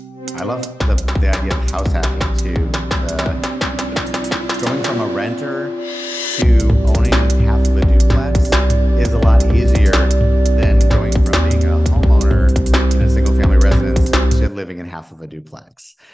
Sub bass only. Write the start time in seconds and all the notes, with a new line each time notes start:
0.80 C2
1.15 C2
2.21 A#1
2.91 C2
3.61 C2
3.96 C2
6.42 C2
6.77 C2
7.82 A#1
8.53 C2
8.89 B1
9.23 C2
9.58 C2
10.63 A#1
11.33 D#2
12.03 C2
12.38 C2
13.43 A#1
14.13 C2